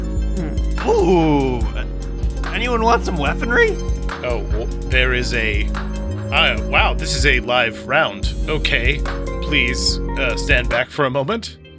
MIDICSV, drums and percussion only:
0, 0, Header, 1, 2, 480
1, 0, Start_track
1, 0, Key_signature, -6, "major"
1, 0, Tempo, 413793
1, 1866, Time_signature, 4, 2, 24, 8
1, 12514, End_track
2, 0, Start_track
2, 0, Title_t, "Drums"
2, 189, Note_on_c, 9, 36, 101
2, 305, Note_off_c, 9, 36, 0
2, 427, Note_on_c, 9, 42, 76
2, 543, Note_off_c, 9, 42, 0
2, 664, Note_on_c, 9, 36, 110
2, 666, Note_on_c, 9, 42, 54
2, 667, Note_on_c, 9, 46, 48
2, 746, Note_off_c, 9, 42, 0
2, 746, Note_on_c, 9, 42, 56
2, 780, Note_off_c, 9, 36, 0
2, 783, Note_off_c, 9, 46, 0
2, 825, Note_off_c, 9, 42, 0
2, 825, Note_on_c, 9, 42, 54
2, 904, Note_off_c, 9, 42, 0
2, 904, Note_on_c, 9, 42, 62
2, 916, Note_on_c, 9, 39, 101
2, 1020, Note_off_c, 9, 42, 0
2, 1032, Note_off_c, 9, 39, 0
2, 1149, Note_on_c, 9, 42, 78
2, 1265, Note_off_c, 9, 42, 0
2, 1627, Note_on_c, 9, 42, 77
2, 1743, Note_off_c, 9, 42, 0
2, 1867, Note_on_c, 9, 36, 108
2, 1867, Note_on_c, 9, 42, 81
2, 1983, Note_off_c, 9, 36, 0
2, 1983, Note_off_c, 9, 42, 0
2, 2348, Note_on_c, 9, 42, 75
2, 2464, Note_off_c, 9, 42, 0
2, 2585, Note_on_c, 9, 36, 105
2, 2588, Note_on_c, 9, 42, 53
2, 2668, Note_off_c, 9, 42, 0
2, 2668, Note_on_c, 9, 42, 55
2, 2701, Note_off_c, 9, 36, 0
2, 2748, Note_off_c, 9, 42, 0
2, 2748, Note_on_c, 9, 42, 53
2, 2827, Note_off_c, 9, 42, 0
2, 2827, Note_on_c, 9, 42, 67
2, 2838, Note_on_c, 9, 39, 97
2, 2943, Note_off_c, 9, 42, 0
2, 2954, Note_off_c, 9, 39, 0
2, 3070, Note_on_c, 9, 42, 77
2, 3186, Note_off_c, 9, 42, 0
2, 3548, Note_on_c, 9, 42, 76
2, 3664, Note_off_c, 9, 42, 0
2, 3668, Note_on_c, 9, 42, 45
2, 3784, Note_off_c, 9, 42, 0
2, 3787, Note_on_c, 9, 42, 79
2, 3903, Note_off_c, 9, 42, 0
2, 4268, Note_on_c, 9, 42, 76
2, 4384, Note_off_c, 9, 42, 0
2, 4505, Note_on_c, 9, 36, 106
2, 4508, Note_on_c, 9, 42, 57
2, 4588, Note_off_c, 9, 42, 0
2, 4588, Note_on_c, 9, 42, 53
2, 4621, Note_off_c, 9, 36, 0
2, 4667, Note_off_c, 9, 42, 0
2, 4667, Note_on_c, 9, 42, 56
2, 4746, Note_off_c, 9, 42, 0
2, 4746, Note_on_c, 9, 42, 61
2, 4758, Note_on_c, 9, 39, 100
2, 4862, Note_off_c, 9, 42, 0
2, 4874, Note_off_c, 9, 39, 0
2, 4990, Note_on_c, 9, 42, 76
2, 5106, Note_off_c, 9, 42, 0
2, 5228, Note_on_c, 9, 36, 93
2, 5344, Note_off_c, 9, 36, 0
2, 5468, Note_on_c, 9, 42, 73
2, 5584, Note_off_c, 9, 42, 0
2, 5587, Note_on_c, 9, 42, 47
2, 5703, Note_off_c, 9, 42, 0
2, 5707, Note_on_c, 9, 42, 83
2, 5708, Note_on_c, 9, 36, 109
2, 5823, Note_off_c, 9, 42, 0
2, 5824, Note_off_c, 9, 36, 0
2, 6188, Note_on_c, 9, 42, 75
2, 6304, Note_off_c, 9, 42, 0
2, 6425, Note_on_c, 9, 36, 108
2, 6427, Note_on_c, 9, 42, 55
2, 6508, Note_off_c, 9, 42, 0
2, 6508, Note_on_c, 9, 42, 54
2, 6541, Note_off_c, 9, 36, 0
2, 6588, Note_off_c, 9, 42, 0
2, 6588, Note_on_c, 9, 42, 52
2, 6666, Note_off_c, 9, 42, 0
2, 6666, Note_on_c, 9, 42, 64
2, 6678, Note_on_c, 9, 39, 97
2, 6782, Note_off_c, 9, 42, 0
2, 6794, Note_off_c, 9, 39, 0
2, 6910, Note_on_c, 9, 42, 75
2, 7026, Note_off_c, 9, 42, 0
2, 7387, Note_on_c, 9, 42, 74
2, 7503, Note_off_c, 9, 42, 0
2, 7506, Note_on_c, 9, 42, 44
2, 7622, Note_off_c, 9, 42, 0
2, 7627, Note_on_c, 9, 42, 82
2, 7743, Note_off_c, 9, 42, 0
2, 7870, Note_on_c, 9, 36, 98
2, 7986, Note_off_c, 9, 36, 0
2, 8108, Note_on_c, 9, 42, 73
2, 8224, Note_off_c, 9, 42, 0
2, 8345, Note_on_c, 9, 36, 109
2, 8347, Note_on_c, 9, 42, 54
2, 8348, Note_on_c, 9, 46, 50
2, 8428, Note_off_c, 9, 42, 0
2, 8428, Note_on_c, 9, 42, 55
2, 8461, Note_off_c, 9, 36, 0
2, 8464, Note_off_c, 9, 46, 0
2, 8507, Note_off_c, 9, 42, 0
2, 8507, Note_on_c, 9, 42, 56
2, 8623, Note_off_c, 9, 42, 0
2, 9547, Note_on_c, 9, 36, 107
2, 9547, Note_on_c, 9, 42, 85
2, 9547, Note_on_c, 9, 49, 98
2, 9663, Note_off_c, 9, 36, 0
2, 9663, Note_off_c, 9, 42, 0
2, 9663, Note_off_c, 9, 49, 0
2, 10028, Note_on_c, 9, 42, 78
2, 10144, Note_off_c, 9, 42, 0
2, 10265, Note_on_c, 9, 36, 107
2, 10267, Note_on_c, 9, 42, 55
2, 10347, Note_off_c, 9, 42, 0
2, 10347, Note_on_c, 9, 42, 58
2, 10381, Note_off_c, 9, 36, 0
2, 10427, Note_off_c, 9, 42, 0
2, 10427, Note_on_c, 9, 42, 56
2, 10505, Note_off_c, 9, 42, 0
2, 10505, Note_on_c, 9, 42, 67
2, 10517, Note_on_c, 9, 39, 105
2, 10621, Note_off_c, 9, 42, 0
2, 10633, Note_off_c, 9, 39, 0
2, 10749, Note_on_c, 9, 42, 78
2, 10865, Note_off_c, 9, 42, 0
2, 11226, Note_on_c, 9, 42, 76
2, 11342, Note_off_c, 9, 42, 0
2, 11346, Note_on_c, 9, 42, 47
2, 11462, Note_off_c, 9, 42, 0
2, 11466, Note_on_c, 9, 42, 85
2, 11582, Note_off_c, 9, 42, 0
2, 11947, Note_on_c, 9, 42, 81
2, 12063, Note_off_c, 9, 42, 0
2, 12185, Note_on_c, 9, 36, 110
2, 12186, Note_on_c, 9, 42, 57
2, 12266, Note_off_c, 9, 42, 0
2, 12266, Note_on_c, 9, 42, 55
2, 12301, Note_off_c, 9, 36, 0
2, 12346, Note_off_c, 9, 42, 0
2, 12346, Note_on_c, 9, 42, 58
2, 12425, Note_off_c, 9, 42, 0
2, 12425, Note_on_c, 9, 42, 68
2, 12436, Note_on_c, 9, 39, 104
2, 12514, Note_off_c, 9, 39, 0
2, 12514, Note_off_c, 9, 42, 0
2, 12514, End_track
0, 0, End_of_file